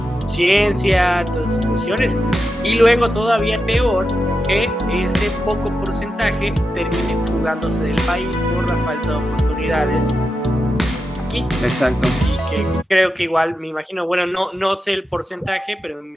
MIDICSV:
0, 0, Header, 1, 7, 480
1, 0, Start_track
1, 0, Key_signature, 3, "major"
1, 0, Tempo, 705882
1, 624, Time_signature, 4, 2, 24, 8
1, 8724, End_track
2, 0, Start_track
2, 0, Title_t, "Analog synth lead"
2, 0, Program_c, 0, 81
2, 622, Note_on_c, 0, 71, 107
2, 1583, Note_on_c, 0, 73, 124
2, 1593, Note_off_c, 0, 71, 0
2, 2063, Note_off_c, 0, 73, 0
2, 2304, Note_on_c, 0, 73, 107
2, 2545, Note_on_c, 0, 71, 120
2, 2555, Note_off_c, 0, 73, 0
2, 3500, Note_off_c, 0, 71, 0
2, 3504, Note_on_c, 0, 73, 102
2, 3956, Note_off_c, 0, 73, 0
2, 4224, Note_on_c, 0, 73, 104
2, 4319, Note_off_c, 0, 73, 0
2, 4463, Note_on_c, 0, 69, 104
2, 5156, Note_off_c, 0, 69, 0
2, 5425, Note_on_c, 0, 71, 113
2, 5648, Note_off_c, 0, 71, 0
2, 5665, Note_on_c, 0, 71, 114
2, 6144, Note_on_c, 0, 69, 115
2, 6154, Note_off_c, 0, 71, 0
2, 7824, Note_off_c, 0, 69, 0
2, 8303, Note_on_c, 0, 73, 127
2, 8724, Note_off_c, 0, 73, 0
2, 8724, End_track
3, 0, Start_track
3, 0, Title_t, "FM electric piano"
3, 0, Program_c, 1, 5
3, 983, Note_on_c, 1, 57, 91
3, 983, Note_on_c, 1, 64, 82
3, 983, Note_on_c, 1, 71, 97
3, 1314, Note_off_c, 1, 64, 0
3, 1315, Note_off_c, 1, 57, 0
3, 1315, Note_off_c, 1, 71, 0
3, 1343, Note_on_c, 1, 57, 81
3, 1343, Note_on_c, 1, 62, 90
3, 1343, Note_on_c, 1, 64, 75
3, 2529, Note_off_c, 1, 57, 0
3, 2529, Note_off_c, 1, 62, 0
3, 2529, Note_off_c, 1, 64, 0
3, 2903, Note_on_c, 1, 57, 87
3, 2903, Note_on_c, 1, 66, 80
3, 2903, Note_on_c, 1, 73, 94
3, 3234, Note_off_c, 1, 57, 0
3, 3234, Note_off_c, 1, 73, 0
3, 3235, Note_off_c, 1, 66, 0
3, 3263, Note_on_c, 1, 57, 87
3, 3263, Note_on_c, 1, 66, 75
3, 3263, Note_on_c, 1, 78, 88
3, 4449, Note_off_c, 1, 57, 0
3, 4449, Note_off_c, 1, 66, 0
3, 4449, Note_off_c, 1, 78, 0
3, 4823, Note_on_c, 1, 57, 92
3, 4823, Note_on_c, 1, 64, 83
3, 4823, Note_on_c, 1, 71, 98
3, 5155, Note_off_c, 1, 57, 0
3, 5155, Note_off_c, 1, 64, 0
3, 5155, Note_off_c, 1, 71, 0
3, 5183, Note_on_c, 1, 57, 83
3, 5183, Note_on_c, 1, 64, 78
3, 5183, Note_on_c, 1, 74, 93
3, 6369, Note_off_c, 1, 57, 0
3, 6369, Note_off_c, 1, 64, 0
3, 6369, Note_off_c, 1, 74, 0
3, 6743, Note_on_c, 1, 57, 95
3, 6743, Note_on_c, 1, 62, 82
3, 6743, Note_on_c, 1, 71, 98
3, 7075, Note_off_c, 1, 57, 0
3, 7075, Note_off_c, 1, 62, 0
3, 7075, Note_off_c, 1, 71, 0
3, 7103, Note_on_c, 1, 57, 88
3, 7103, Note_on_c, 1, 62, 78
3, 7103, Note_on_c, 1, 74, 89
3, 8289, Note_off_c, 1, 57, 0
3, 8289, Note_off_c, 1, 62, 0
3, 8289, Note_off_c, 1, 74, 0
3, 8663, Note_on_c, 1, 56, 93
3, 8663, Note_on_c, 1, 64, 83
3, 8663, Note_on_c, 1, 71, 103
3, 8724, Note_off_c, 1, 56, 0
3, 8724, Note_off_c, 1, 64, 0
3, 8724, Note_off_c, 1, 71, 0
3, 8724, End_track
4, 0, Start_track
4, 0, Title_t, "Synth arpeggio sound"
4, 0, Program_c, 2, 84
4, 8303, Note_on_c, 2, 56, 88
4, 8417, Note_off_c, 2, 56, 0
4, 8423, Note_on_c, 2, 76, 105
4, 8537, Note_off_c, 2, 76, 0
4, 8544, Note_on_c, 2, 56, 80
4, 8593, Note_off_c, 2, 56, 0
4, 8663, Note_on_c, 2, 64, 77
4, 8724, Note_off_c, 2, 64, 0
4, 8724, End_track
5, 0, Start_track
5, 0, Title_t, "Supersaw synth"
5, 0, Program_c, 3, 81
5, 0, Note_on_c, 3, 50, 78
5, 0, Note_on_c, 3, 57, 72
5, 0, Note_on_c, 3, 59, 95
5, 596, Note_off_c, 3, 59, 0
5, 597, Note_off_c, 3, 57, 0
5, 605, Note_off_c, 3, 50, 0
5, 623, Note_on_c, 3, 52, 82
5, 623, Note_on_c, 3, 59, 93
5, 624, Note_on_c, 3, 57, 76
5, 2524, Note_off_c, 3, 52, 0
5, 2524, Note_off_c, 3, 59, 0
5, 2544, Note_on_c, 3, 54, 82
5, 2544, Note_on_c, 3, 61, 88
5, 4445, Note_off_c, 3, 54, 0
5, 4445, Note_off_c, 3, 61, 0
5, 4464, Note_on_c, 3, 52, 84
5, 4464, Note_on_c, 3, 59, 94
5, 6365, Note_off_c, 3, 52, 0
5, 6383, Note_on_c, 3, 50, 83
5, 8276, Note_off_c, 3, 57, 0
5, 8276, Note_off_c, 3, 59, 0
5, 8284, Note_off_c, 3, 50, 0
5, 8302, Note_on_c, 3, 52, 86
5, 8303, Note_on_c, 3, 64, 77
5, 8303, Note_on_c, 3, 68, 77
5, 8303, Note_on_c, 3, 71, 95
5, 8724, Note_off_c, 3, 52, 0
5, 8724, Note_off_c, 3, 64, 0
5, 8724, Note_off_c, 3, 68, 0
5, 8724, Note_off_c, 3, 71, 0
5, 8724, End_track
6, 0, Start_track
6, 0, Title_t, "Detuned saw bass"
6, 0, Program_c, 4, 39
6, 24, Note_on_c, 4, 35, 83
6, 128, Note_off_c, 4, 35, 0
6, 143, Note_on_c, 4, 30, 106
6, 248, Note_off_c, 4, 30, 0
6, 382, Note_on_c, 4, 30, 90
6, 487, Note_off_c, 4, 30, 0
6, 503, Note_on_c, 4, 35, 79
6, 608, Note_off_c, 4, 35, 0
6, 623, Note_on_c, 4, 33, 101
6, 728, Note_off_c, 4, 33, 0
6, 742, Note_on_c, 4, 33, 73
6, 847, Note_off_c, 4, 33, 0
6, 862, Note_on_c, 4, 33, 83
6, 967, Note_off_c, 4, 33, 0
6, 982, Note_on_c, 4, 33, 78
6, 1087, Note_off_c, 4, 33, 0
6, 1102, Note_on_c, 4, 33, 102
6, 1207, Note_off_c, 4, 33, 0
6, 1342, Note_on_c, 4, 33, 91
6, 1447, Note_off_c, 4, 33, 0
6, 1462, Note_on_c, 4, 33, 82
6, 1567, Note_off_c, 4, 33, 0
6, 1583, Note_on_c, 4, 33, 103
6, 1688, Note_off_c, 4, 33, 0
6, 1702, Note_on_c, 4, 28, 76
6, 1807, Note_off_c, 4, 28, 0
6, 1822, Note_on_c, 4, 33, 92
6, 1927, Note_off_c, 4, 33, 0
6, 1942, Note_on_c, 4, 33, 83
6, 2047, Note_off_c, 4, 33, 0
6, 2062, Note_on_c, 4, 33, 106
6, 2167, Note_off_c, 4, 33, 0
6, 2303, Note_on_c, 4, 33, 93
6, 2408, Note_off_c, 4, 33, 0
6, 2422, Note_on_c, 4, 33, 80
6, 2527, Note_off_c, 4, 33, 0
6, 2543, Note_on_c, 4, 30, 96
6, 2648, Note_off_c, 4, 30, 0
6, 2663, Note_on_c, 4, 30, 74
6, 2768, Note_off_c, 4, 30, 0
6, 2783, Note_on_c, 4, 30, 90
6, 2888, Note_off_c, 4, 30, 0
6, 2903, Note_on_c, 4, 30, 82
6, 3008, Note_off_c, 4, 30, 0
6, 3023, Note_on_c, 4, 30, 101
6, 3128, Note_off_c, 4, 30, 0
6, 3263, Note_on_c, 4, 30, 90
6, 3368, Note_off_c, 4, 30, 0
6, 3383, Note_on_c, 4, 30, 82
6, 3488, Note_off_c, 4, 30, 0
6, 3503, Note_on_c, 4, 30, 95
6, 3608, Note_off_c, 4, 30, 0
6, 3623, Note_on_c, 4, 28, 78
6, 3728, Note_off_c, 4, 28, 0
6, 3743, Note_on_c, 4, 30, 90
6, 3848, Note_off_c, 4, 30, 0
6, 3863, Note_on_c, 4, 30, 83
6, 3968, Note_off_c, 4, 30, 0
6, 3983, Note_on_c, 4, 30, 105
6, 4088, Note_off_c, 4, 30, 0
6, 4223, Note_on_c, 4, 30, 96
6, 4328, Note_off_c, 4, 30, 0
6, 4342, Note_on_c, 4, 30, 77
6, 4447, Note_off_c, 4, 30, 0
6, 4463, Note_on_c, 4, 33, 99
6, 4568, Note_off_c, 4, 33, 0
6, 4582, Note_on_c, 4, 33, 72
6, 4687, Note_off_c, 4, 33, 0
6, 4703, Note_on_c, 4, 33, 87
6, 4808, Note_off_c, 4, 33, 0
6, 4823, Note_on_c, 4, 33, 83
6, 4928, Note_off_c, 4, 33, 0
6, 4943, Note_on_c, 4, 33, 100
6, 5048, Note_off_c, 4, 33, 0
6, 5184, Note_on_c, 4, 33, 88
6, 5288, Note_off_c, 4, 33, 0
6, 5303, Note_on_c, 4, 33, 82
6, 5408, Note_off_c, 4, 33, 0
6, 5423, Note_on_c, 4, 33, 99
6, 5528, Note_off_c, 4, 33, 0
6, 5543, Note_on_c, 4, 28, 78
6, 5648, Note_off_c, 4, 28, 0
6, 5663, Note_on_c, 4, 33, 90
6, 5768, Note_off_c, 4, 33, 0
6, 5783, Note_on_c, 4, 33, 79
6, 5888, Note_off_c, 4, 33, 0
6, 5902, Note_on_c, 4, 33, 103
6, 6007, Note_off_c, 4, 33, 0
6, 6143, Note_on_c, 4, 33, 92
6, 6248, Note_off_c, 4, 33, 0
6, 6263, Note_on_c, 4, 33, 80
6, 6368, Note_off_c, 4, 33, 0
6, 6384, Note_on_c, 4, 35, 101
6, 6488, Note_off_c, 4, 35, 0
6, 6503, Note_on_c, 4, 35, 73
6, 6608, Note_off_c, 4, 35, 0
6, 6624, Note_on_c, 4, 35, 92
6, 6728, Note_off_c, 4, 35, 0
6, 6744, Note_on_c, 4, 35, 81
6, 6848, Note_off_c, 4, 35, 0
6, 6863, Note_on_c, 4, 35, 100
6, 6968, Note_off_c, 4, 35, 0
6, 7103, Note_on_c, 4, 35, 92
6, 7208, Note_off_c, 4, 35, 0
6, 7224, Note_on_c, 4, 35, 80
6, 7328, Note_off_c, 4, 35, 0
6, 7343, Note_on_c, 4, 35, 100
6, 7448, Note_off_c, 4, 35, 0
6, 7464, Note_on_c, 4, 30, 74
6, 7568, Note_off_c, 4, 30, 0
6, 7584, Note_on_c, 4, 30, 91
6, 7688, Note_off_c, 4, 30, 0
6, 7705, Note_on_c, 4, 35, 85
6, 7809, Note_off_c, 4, 35, 0
6, 7824, Note_on_c, 4, 30, 105
6, 7928, Note_off_c, 4, 30, 0
6, 8064, Note_on_c, 4, 35, 93
6, 8168, Note_off_c, 4, 35, 0
6, 8185, Note_on_c, 4, 30, 79
6, 8289, Note_off_c, 4, 30, 0
6, 8303, Note_on_c, 4, 40, 103
6, 8408, Note_off_c, 4, 40, 0
6, 8424, Note_on_c, 4, 40, 73
6, 8528, Note_off_c, 4, 40, 0
6, 8544, Note_on_c, 4, 40, 89
6, 8648, Note_off_c, 4, 40, 0
6, 8664, Note_on_c, 4, 40, 81
6, 8724, Note_off_c, 4, 40, 0
6, 8724, End_track
7, 0, Start_track
7, 0, Title_t, "Drums"
7, 143, Note_on_c, 9, 42, 85
7, 211, Note_off_c, 9, 42, 0
7, 383, Note_on_c, 9, 42, 65
7, 451, Note_off_c, 9, 42, 0
7, 623, Note_on_c, 9, 36, 110
7, 624, Note_on_c, 9, 42, 84
7, 691, Note_off_c, 9, 36, 0
7, 692, Note_off_c, 9, 42, 0
7, 863, Note_on_c, 9, 42, 58
7, 931, Note_off_c, 9, 42, 0
7, 1103, Note_on_c, 9, 42, 84
7, 1171, Note_off_c, 9, 42, 0
7, 1343, Note_on_c, 9, 42, 60
7, 1411, Note_off_c, 9, 42, 0
7, 1583, Note_on_c, 9, 36, 111
7, 1584, Note_on_c, 9, 38, 110
7, 1584, Note_on_c, 9, 42, 84
7, 1651, Note_off_c, 9, 36, 0
7, 1652, Note_off_c, 9, 38, 0
7, 1652, Note_off_c, 9, 42, 0
7, 1823, Note_on_c, 9, 42, 60
7, 1891, Note_off_c, 9, 42, 0
7, 2063, Note_on_c, 9, 42, 82
7, 2131, Note_off_c, 9, 42, 0
7, 2304, Note_on_c, 9, 42, 59
7, 2372, Note_off_c, 9, 42, 0
7, 2543, Note_on_c, 9, 36, 107
7, 2543, Note_on_c, 9, 42, 80
7, 2611, Note_off_c, 9, 36, 0
7, 2611, Note_off_c, 9, 42, 0
7, 2783, Note_on_c, 9, 42, 59
7, 2851, Note_off_c, 9, 42, 0
7, 3024, Note_on_c, 9, 42, 82
7, 3092, Note_off_c, 9, 42, 0
7, 3264, Note_on_c, 9, 42, 60
7, 3332, Note_off_c, 9, 42, 0
7, 3503, Note_on_c, 9, 36, 109
7, 3503, Note_on_c, 9, 38, 106
7, 3503, Note_on_c, 9, 42, 81
7, 3571, Note_off_c, 9, 36, 0
7, 3571, Note_off_c, 9, 38, 0
7, 3571, Note_off_c, 9, 42, 0
7, 3743, Note_on_c, 9, 42, 61
7, 3811, Note_off_c, 9, 42, 0
7, 3984, Note_on_c, 9, 42, 86
7, 4052, Note_off_c, 9, 42, 0
7, 4224, Note_on_c, 9, 42, 60
7, 4292, Note_off_c, 9, 42, 0
7, 4463, Note_on_c, 9, 36, 105
7, 4463, Note_on_c, 9, 42, 89
7, 4531, Note_off_c, 9, 36, 0
7, 4531, Note_off_c, 9, 42, 0
7, 4704, Note_on_c, 9, 38, 33
7, 4704, Note_on_c, 9, 42, 60
7, 4772, Note_off_c, 9, 38, 0
7, 4772, Note_off_c, 9, 42, 0
7, 4943, Note_on_c, 9, 42, 84
7, 5011, Note_off_c, 9, 42, 0
7, 5183, Note_on_c, 9, 42, 61
7, 5251, Note_off_c, 9, 42, 0
7, 5423, Note_on_c, 9, 36, 109
7, 5424, Note_on_c, 9, 38, 106
7, 5424, Note_on_c, 9, 42, 81
7, 5491, Note_off_c, 9, 36, 0
7, 5492, Note_off_c, 9, 38, 0
7, 5492, Note_off_c, 9, 42, 0
7, 5664, Note_on_c, 9, 42, 62
7, 5732, Note_off_c, 9, 42, 0
7, 5904, Note_on_c, 9, 42, 84
7, 5972, Note_off_c, 9, 42, 0
7, 6143, Note_on_c, 9, 42, 64
7, 6211, Note_off_c, 9, 42, 0
7, 6383, Note_on_c, 9, 42, 86
7, 6384, Note_on_c, 9, 36, 113
7, 6451, Note_off_c, 9, 42, 0
7, 6452, Note_off_c, 9, 36, 0
7, 6623, Note_on_c, 9, 42, 64
7, 6691, Note_off_c, 9, 42, 0
7, 6863, Note_on_c, 9, 42, 85
7, 6931, Note_off_c, 9, 42, 0
7, 7104, Note_on_c, 9, 42, 64
7, 7172, Note_off_c, 9, 42, 0
7, 7343, Note_on_c, 9, 36, 110
7, 7343, Note_on_c, 9, 38, 111
7, 7343, Note_on_c, 9, 42, 88
7, 7411, Note_off_c, 9, 36, 0
7, 7411, Note_off_c, 9, 38, 0
7, 7411, Note_off_c, 9, 42, 0
7, 7584, Note_on_c, 9, 42, 64
7, 7652, Note_off_c, 9, 42, 0
7, 7824, Note_on_c, 9, 38, 62
7, 7824, Note_on_c, 9, 42, 94
7, 7892, Note_off_c, 9, 38, 0
7, 7892, Note_off_c, 9, 42, 0
7, 7944, Note_on_c, 9, 38, 63
7, 8012, Note_off_c, 9, 38, 0
7, 8064, Note_on_c, 9, 42, 65
7, 8132, Note_off_c, 9, 42, 0
7, 8184, Note_on_c, 9, 38, 81
7, 8252, Note_off_c, 9, 38, 0
7, 8303, Note_on_c, 9, 36, 117
7, 8303, Note_on_c, 9, 42, 97
7, 8303, Note_on_c, 9, 49, 100
7, 8303, Note_on_c, 9, 69, 49
7, 8371, Note_off_c, 9, 36, 0
7, 8371, Note_off_c, 9, 42, 0
7, 8371, Note_off_c, 9, 49, 0
7, 8371, Note_off_c, 9, 69, 0
7, 8424, Note_on_c, 9, 69, 28
7, 8492, Note_off_c, 9, 69, 0
7, 8544, Note_on_c, 9, 42, 67
7, 8612, Note_off_c, 9, 42, 0
7, 8663, Note_on_c, 9, 69, 61
7, 8724, Note_off_c, 9, 69, 0
7, 8724, End_track
0, 0, End_of_file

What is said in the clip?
ciencia, todas esas cuestiones, y luego todavía peor, que ese poco porcentaje termine fugándose del país por la falta de oportunidades aquí. Exacto. Y que creo que igual, me imagino, bueno, no, no sé el porcentaje, pero me